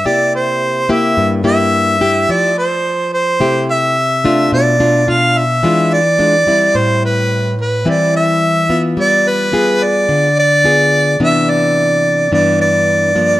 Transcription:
<<
  \new Staff \with { instrumentName = "Harmonica" } { \time 4/4 \key c \major \tempo 4 = 108 d''8 c''4 e''4 e''4. | d''8 c''4 c''4 e''4. | d''4 f''8 e''4 d''4. | c''8 b'4 b'8 d''8 e''4. |
d''8 b'4 d''4 d''4. | e''8 d''4. d''8 d''4. | }
  \new Staff \with { instrumentName = "Nylon-string guitar" } { \time 4/4 \key c \major << { <bes e' g'>4. <bes e' g'>4 <bes e' g'>4 <a e' g'>8~ | <a e' g'>8 r4. <a e' g'>4 r8 <a d' f'>8~ | <a d' f'>8 <a d' f'>8 <a d' f'>8 r8 <gis d' f'>8 r8 <gis d' f'>8 <g c' e'>8~ | <g c' e'>4. r8 <g c' e'>4. <b f'>8~ |
<b f'>4 <b f' aes'>4. r8 <b f' aes'>4 | <e b d'>2 <e b d'>4. <f bes d'>8 | } \\ { c2 g,2 | f2 c2 | b,2 e2 | a,2 e2 |
g2 d2 | c2 g,2 | } >> }
>>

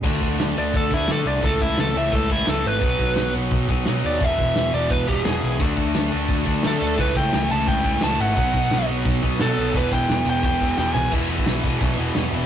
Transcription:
<<
  \new Staff \with { instrumentName = "Overdriven electric guitar" } { \time 4/4 \key e \mixolydian \tempo 4 = 173 r4. d''8 a'8 e'8 a'8 d''8 | a'8 e'8 a'8 e''8 a'8 e'8 a'8 b'8~ | b'4. r2 d''8 | e''4. d''8 b'8 g'8 gis'4 |
r2. a'4 | b'8 g''4 a''8 g''4 a''8 fis''8~ | fis''4. r4. a'4 | b'8 g''4 g''8 g''4 g''8 gis''8 |
r1 | }
  \new Staff \with { instrumentName = "Distorted electric guitar" } { \time 4/4 \key e \mixolydian r1 | r1 | r1 | r1 |
<d fis a d' fis'>4. <d fis a d' fis'>2~ <d fis a d' fis'>8 | <cis e a e'>4. <cis e a e'>2~ <cis e a e'>8 | <b, fis b dis'>4. <b, fis b dis'>2~ <b, fis b dis'>8 | <e gis b e'>4. <e gis b e'>2~ <e gis b e'>8 |
<e gis b e'>1 | }
  \new Staff \with { instrumentName = "Distorted electric guitar" } { \clef bass \time 4/4 \key e \mixolydian <d a d'>2~ <d a d'>8 <d a d'>8 <d a d'>4 | <a, e a>2~ <a, e a>8 <a, e a>8 <a, e a>4 | <b, fis b>2~ <b, fis b>8 <b, fis b>8 <b, fis b>4 | <e, b, e>2~ <e, b, e>8 <e, b, e>8 <e, b, e>4 |
<d a d'>2~ <d a d'>8 <d a d'>8 <d a d'>4 | <a, e a>2~ <a, e a>8 <a, e a>8 <a, e a>4 | <b, fis b>2~ <b, fis b>8 <b, fis b>8 <b, fis b>4 | <e, b, e>2~ <e, b, e>8 <e, b, e>8 <e, b, e>4 |
<e, b, e>8 <e, b, e>8 <e, b, e>8 <e, b, e>8 <e, b, e>8 <e, b, e>8 <e, b, e>8 <e, b, e>8 | }
  \new Staff \with { instrumentName = "Distorted electric guitar" } { \clef bass \time 4/4 \key e \mixolydian <d a d'>4. <d a d'>4. <d a d'>4 | <a, e a>4. <a, e a>4. <a, e a>4 | <b, fis b>4. <b, fis b>4. <b, fis b>4 | <e, b, e>4. <e, b, e>4. <e, b, e>4 |
<d a d'>4. <d a d'>4. <d a d'>4 | <a, e a>4. <a, e a>4. <a, e a>4 | <b, fis b>4. <b, fis b>4. <b, fis b>4 | <e, b, e>4. <e, b, e>4. <e, b, e>4 |
<e, b, e>8 <e, b, e>8 <e, b, e>8 <e, b, e>8 <e, b, e>8 <e, b, e>8 <e, b, e>8 <e, b, e>8 | }
  \new Staff \with { instrumentName = "Picked electric bass" } { \clef bass \time 4/4 \key e \mixolydian d,8 d,8 d,8 d,8 d,8 d,8 d8 c,8 | cis,8 cis,8 cis,8 cis,8 cis,4 cis,8 gis,,8 | b,,8 b,,8 b,,8 b,,8 b,,8 b,,8 b,8 dis,8 | e,,8 e,,8 e,,8 e,,8 e,,4 e,,8 b,,8 |
d,8 d,8 d,8 d,8 d,8 d,8 d8 d,8 | cis,8 cis,8 cis,8 cis,8 cis,4 cis,8 gis,,8 | b,,8 b,,8 b,,8 b,,8 b,,8 b,,8 b,8 b,,8 | e,,8 e,,8 e,,8 e,,8 e,,4 e,,8 b,,8 |
e,,4 b,,8 e,,8 b,,8 e,,8 e,,8 e,,8 | }
  \new DrumStaff \with { instrumentName = "Drums" } \drummode { \time 4/4 <cymc bd>8 <cymc bd>8 <cymc sn>8 cymc8 <cymc bd>8 <cymc bd>8 <cymc sn>8 cymc8 | <cymc bd>8 <cymc bd>8 <cymc sn>8 cymc8 <cymc bd>8 <cymc bd>8 <cymc sn>8 cymc8 | <cymc bd>8 <cymc bd>8 <cymc sn>8 cymc8 <cymc bd>8 <cymc bd>8 <cymc sn>8 cymc8 | <cymc bd>8 <cymc bd>8 <cymc sn>8 cymc8 <cymc bd>8 <cymc bd>8 <cymc sn>8 cymc8 |
<cymc bd>8 <cymc bd>8 <cymc sn>8 cymc8 <cymc bd>8 <cymc bd>8 <cymc sn>8 cymc8 | <cymc bd>8 <cymc bd>8 <cymc sn>8 cymc8 <cymc bd>8 <cymc bd>8 <cymc sn>8 cymc8 | <cymc bd>8 <cymc bd>8 <cymc sn>8 cymc8 <cymc bd>8 <cymc bd>8 <cymc sn>8 cymc8 | <cymc bd>8 <cymc bd>8 <cymc sn>8 cymc8 <cymc bd>8 <cymc bd>8 sn8 tomfh8 |
<cymc bd>8 cymc16 bd16 <cymc sn>8 <cymc bd>8 <cymc bd>8 cymc8 <cymc sn>8 cymc8 | }
>>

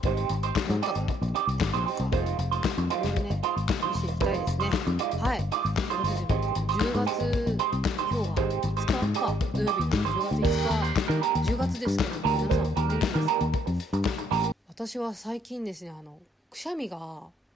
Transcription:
<<
  \new Staff \with { instrumentName = "Clean electric guitar" } { \time 4/4 \key ees \major \tempo 4 = 116 <c' ees' g' c''>8 r16 <c' ees' g' c''>16 r8 <c' ees' g' d''>16 r8. <c' ees' g' d''>16 r8 <c' ees' g' c''>16 <c' ees' g' c''>16 r16 | <aes ees' f' c''>8 r16 <aes ees' f' c''>16 r8 <aes ees' f' c''>16 r8. <aes ees' f' c''>16 r8 <aes ees' f' c''>16 r8 | <aes ees' f' c''>8 r16 <aes ees' f' c''>16 r8 <aes ees' f' d''>16 r8. <aes ees' f' d''>16 r8 <aes ees' f' c''>16 <aes ees' f' c''>16 r16 | <aes ees' g' c''>8 r16 <aes ees' g' c''>16 r8 <aes ees' g' c''>16 r8. <aes ees' g' c''>16 r8 <aes ees' g' c''>16 r8 |
<aes ees' g' c''>8 r16 <aes ees' g' c''>16 r8 <aes ees' g' d''>16 r8. <aes ees' g' d''>16 r8 <aes ees' g' c''>16 <aes ees' g' c''>16 r16 | <bes d' g' bes'>8 r16 <bes d' g' c''>16 r16 <bes d' g' bes'>16 <bes d' g' bes'>16 r4. r16 <bes d' g' bes'>16 r16 | <bes d' g' c''>16 r16 <bes d' g' bes'>16 <bes d' g' bes'>16 r16 <bes d' g' bes'>16 <bes d' g' bes'>16 r4. r16 <bes d' g' bes'>16 r16 | }
  \new Staff \with { instrumentName = "Fingered electric bass" } { \clef bass \time 4/4 \key ees \major aes,,8 aes,,8 r16 aes,16 r16 aes,,16 r16 bes,,16 r16 c,16 aes,,16 bes,,16 r16 c,16 | f,,8 f,,8 r16 f,16 r16 f,,16 r16 g,,16 r16 aes,,16 r8 fes,,8 | f,,8 f,,8 r16 f,16 r16 f,,16 r16 g,,16 r16 aes,,16 r8 g,,8 | aes,,8 aes,,8 r16 aes,16 r16 aes,,16 r16 bes,,16 r16 c,16 r8 g,,8 |
aes,,8 aes,,8 r16 aes,16 r16 aes,,16 r16 c,16 r16 ees,16 aes,16 aes,,16 r16 d,16 | ees,8 ees,8 r16 ees16 r16 ees,16 r16 f,16 r16 g,16 r8 d,8 | ees,8 ees,8 r16 ees16 r16 ees,16 r16 f,16 r16 g,16 r8 a,,8 | }
  \new DrumStaff \with { instrumentName = "Drums" } \drummode { \time 4/4 <hh bd>16 hh16 hh16 hh16 <hc bd sn>16 hh16 hh16 hh16 <hh bd>16 hh16 hh16 hh16 <hc bd sn>16 hh16 hho16 hh16 | <hh bd>16 hh16 hh16 hh16 <hc bd sn>16 hh16 hh16 <hh sn>16 <hh bd>16 hh16 hh16 hh16 <hc bd sn>16 hh16 hho16 hh16 | <hh bd>16 hh16 hh16 hh16 <hc bd sn>16 hh16 hh16 hh16 <hh bd>16 hh16 hh16 hh16 <hc bd sn>16 hh16 hho16 hh16 | <hh bd>16 hh16 hh16 hh16 <hc bd sn>16 hh16 hh16 hh16 <hh bd>16 hh16 hh16 hh16 <hc bd sn>16 hh16 hho16 hh16 |
<hh bd>16 hh16 hh16 hh16 <hc bd sn>16 hh16 hh16 hh16 <hh bd>16 hh16 hh16 hh16 <hc bd sn>16 hh16 hho16 hh16 | <cymc bd>16 hh16 hh16 hh16 <hc bd sn>16 hh16 hh16 hh16 <hh bd>16 hh16 hh16 hh16 <hc bd sn>16 hh16 hho16 hh16 | <hh bd>16 hh16 hh16 hh16 <hc bd sn>16 hh16 hh16 hh16 <hh bd>16 hh16 hh16 hh16 <hc bd sn>16 hh16 hho16 hh16 | }
>>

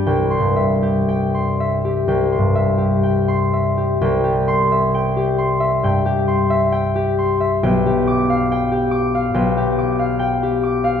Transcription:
<<
  \new Staff \with { instrumentName = "Harp" } { \time 4/4 \key c \major \tempo 4 = 67 << { r16 c'''2.~ c'''8.~ | c'''8 c'''2.~ c'''8 | r8 d'''2.~ d'''8 | } \\ { <g' g''>8 e''16 g'16 g''16 c'''16 e''16 g'16 g''16 c'''16 e''16 g'16 g''16 c'''16 e''16 g'16 | g''16 g'8 e''16 g''16 g'16 c'''16 e''16 g''16 g'16 c'''16 e''16 g''16 g'16 c'''16 e''16 | g''16 g'8 f''16 g''16 g'16 d'''16 f''16 g''16 g'16 d'''16 f''16 g''16 g'16 d'''16 f''16 | } >> }
  \new Staff \with { instrumentName = "Harp" } { \clef bass \time 4/4 \key c \major \tuplet 3/2 { c,8 g,4~ } g,4 \tuplet 3/2 { c,8 g,4~ } g,4 | c,2 g,2 | b,,2 b,,2 | }
>>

